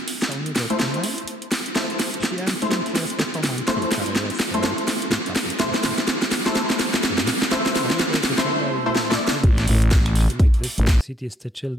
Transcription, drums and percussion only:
0.08 open hi-hat loud
0.22 snare medium
0.22 closed hi-hat medium
0.32 closed hi-hat medium
0.46 closed hi-hat soft
0.56 snare medium
0.56 open hi-hat loud
0.70 closed hi-hat soft
0.80 snare medium
0.80 closed hi-hat medium
0.94 closed hi-hat soft
1.04 open hi-hat loud
1.18 closed hi-hat medium
1.28 closed hi-hat medium
1.42 closed hi-hat soft
1.52 snare medium
1.52 open hi-hat loud
1.66 closed hi-hat soft
1.76 snare medium
1.76 closed hi-hat medium
1.90 closed hi-hat soft
1.99 snare medium
1.99 open hi-hat loud
2.14 closed hi-hat soft
2.23 snare medium
2.23 closed hi-hat medium
2.38 closed hi-hat soft
2.47 snare medium
2.47 open hi-hat loud
2.62 closed hi-hat soft
2.72 snare medium
2.72 closed hi-hat medium
2.86 closed hi-hat soft
2.96 snare medium
2.96 open hi-hat loud
3.10 closed hi-hat medium
3.20 snare medium
3.20 closed hi-hat medium
3.34 closed hi-hat soft
3.44 snare medium
3.44 open hi-hat loud
3.58 closed hi-hat soft
3.68 snare medium
3.68 closed hi-hat medium
3.82 closed hi-hat soft
3.92 snare medium
3.92 open hi-hat loud
4.06 closed hi-hat medium
4.16 snare medium
4.16 closed hi-hat medium
4.30 closed hi-hat soft
4.40 snare medium
4.40 open hi-hat loud
4.54 closed hi-hat medium
4.64 snare medium
4.64 closed hi-hat medium
4.78 closed hi-hat soft
4.88 snare medium
4.88 open hi-hat loud
5.02 closed hi-hat medium
5.12 snare medium
5.12 closed hi-hat medium
5.26 closed hi-hat soft
5.36 snare medium
5.36 open hi-hat loud
5.50 closed hi-hat medium
5.60 snare medium
5.60 closed hi-hat medium
5.74 snare medium
5.74 closed hi-hat soft
5.84 snare medium
5.84 open hi-hat loud
5.98 snare medium
5.98 closed hi-hat medium
6.08 snare medium
6.08 closed hi-hat medium
6.22 snare medium
6.22 closed hi-hat soft
6.32 snare loud
6.32 open hi-hat loud
6.46 snare medium
6.46 closed hi-hat medium
6.55 snare medium
6.55 closed hi-hat medium
6.70 snare medium
6.70 closed hi-hat soft
6.79 snare medium
6.79 open hi-hat loud
6.94 snare medium
6.94 closed hi-hat medium
7.03 snare loud
7.03 closed hi-hat medium
7.18 snare medium
7.18 closed hi-hat soft
7.27 snare loud
7.27 open hi-hat loud
7.42 snare medium
7.42 closed hi-hat medium
7.51 snare loud
7.51 closed hi-hat medium
7.66 snare medium
7.66 closed hi-hat soft
7.75 snare loud
7.75 open hi-hat loud
7.90 snare medium
7.90 closed hi-hat medium
7.99 snare loud
7.99 closed hi-hat medium
8.14 snare medium
8.14 closed hi-hat soft
8.23 snare loud
8.23 open hi-hat loud
8.38 snare loud
8.38 closed hi-hat medium
8.96 snare medium
9.12 snare medium
9.28 snare loud
9.44 kick loud
9.44 closed hi-hat medium
9.58 finger snap medium
9.58 snare soft
9.58 closed hi-hat soft
9.68 open hi-hat loud
9.82 closed hi-hat medium
9.91 kick loud
9.91 snare loud
9.91 closed hi-hat medium
10.06 finger snap medium
10.06 closed hi-hat soft
10.15 open hi-hat medium
10.30 closed hi-hat medium
10.39 kick loud
10.39 closed hi-hat medium
10.54 closed hi-hat soft
10.64 open hi-hat loud
10.78 closed hi-hat medium
10.87 kick loud
10.87 snare loud
10.87 closed hi-hat medium

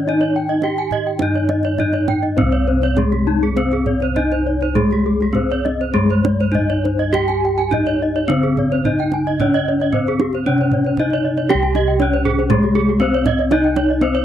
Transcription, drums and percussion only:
0.20 kendang slap soft
0.47 kendang slap soft
0.62 kendang high medium
0.77 kendang slap soft
0.91 kendang low soft
1.19 kendang high medium
1.19 kendang low medium
1.34 kendang slap soft
1.49 kendang high medium
1.63 kendang slap soft
1.78 kendang low medium
1.93 kendang slap soft
2.08 kendang high soft
2.08 kendang low medium
2.23 kendang slap soft
2.38 kendang low medium
2.82 kendang slap soft
2.97 kendang high medium
2.97 kendang low medium
3.12 kendang slap soft
3.57 kendang high medium
3.72 kendang slap soft
3.86 kendang low medium
4.00 kendang slap soft
4.16 kendang low medium
4.32 kendang slap soft
4.61 kendang slap soft
4.76 kendang low medium
4.91 kendang slap soft
5.20 kendang slap soft
5.35 kendang low medium
5.50 kendang slap soft
5.66 kendang high medium
6.10 kendang slap soft
6.25 kendang high medium
6.25 kendang low medium
6.40 kendang slap soft
6.55 kendang low medium
6.70 kendang slap soft
6.85 kendang high soft
6.99 kendang slap soft
7.14 kendang low medium
7.29 kendang slap soft
7.59 kendang slap soft
7.72 kendang high medium
7.72 kendang low medium
7.86 kendang slap soft
8.30 kendang high medium
8.44 kendang slap soft
8.57 kendang low medium
8.71 kendang slap soft
8.85 kendang low medium
8.99 kendang slap soft
9.12 kendang high medium
9.27 kendang slap soft
9.40 kendang low medium
9.54 kendang slap soft
9.80 kendang slap soft
9.93 kendang low medium
10.07 kendang slap soft
10.20 kendang high medium
10.33 kendang slap soft
10.58 kendang slap soft
10.71 kendang low medium
10.85 kendang slap soft
10.97 kendang low medium
11.10 kendang slap soft
11.37 kendang slap soft
11.50 kendang high medium
11.63 kendang slap soft
11.75 kendang slap soft
11.75 kendang high medium
12.00 kendang slap soft
12.00 kendang high medium
12.26 kendang low medium
12.39 kendang slap soft
12.50 kendang low loud
12.63 kendang slap soft
12.75 kendang slap soft
13.00 kendang slap soft
13.00 kendang low medium
13.26 kendang high medium
13.26 kendang low medium
13.39 kendang slap soft
13.51 kendang high medium
13.64 kendang slap soft
13.76 kendang slap soft
13.76 kendang high medium
14.01 kendang slap soft
14.01 kendang high medium

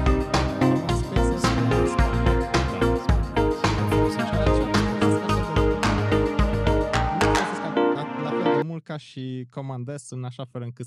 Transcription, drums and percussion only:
0.06 kick medium
0.06 closed hi-hat medium
0.20 closed hi-hat medium
0.33 snare loud
0.48 closed hi-hat medium
0.62 closed hi-hat medium
0.75 closed hi-hat medium
0.89 closed hi-hat medium
1.03 closed hi-hat medium
1.16 kick medium
1.16 closed hi-hat medium
1.30 closed hi-hat soft
1.44 snare loud
1.58 closed hi-hat medium
1.72 closed hi-hat medium
1.85 closed hi-hat medium
1.99 kick medium
1.99 closed hi-hat medium
2.13 closed hi-hat medium
2.26 kick medium
2.26 closed hi-hat medium
2.40 closed hi-hat medium
2.54 snare loud
2.68 closed hi-hat medium
2.82 closed hi-hat medium
2.95 closed hi-hat medium
3.09 kick loud
3.09 closed hi-hat medium
3.23 closed hi-hat medium
3.36 closed hi-hat medium
3.50 closed hi-hat soft
3.64 snare loud
3.78 closed hi-hat medium
3.92 closed hi-hat medium
4.05 closed hi-hat medium
4.19 closed hi-hat medium
4.33 closed hi-hat medium
4.46 kick medium
4.46 closed hi-hat medium
4.60 closed hi-hat medium
4.74 snare loud
4.88 closed hi-hat medium
5.02 closed hi-hat medium
5.15 closed hi-hat medium
5.29 closed hi-hat medium
5.43 closed hi-hat medium
5.56 kick medium
5.56 closed hi-hat medium
5.70 closed hi-hat soft
5.84 snare loud
5.84 clap medium
5.98 closed hi-hat medium
6.12 closed hi-hat medium
6.25 closed hi-hat medium
6.39 kick medium
6.39 closed hi-hat medium
6.53 closed hi-hat medium
6.67 kick medium
6.67 closed hi-hat medium
6.80 closed hi-hat medium
6.94 clap medium
7.22 clap medium
7.36 clap medium

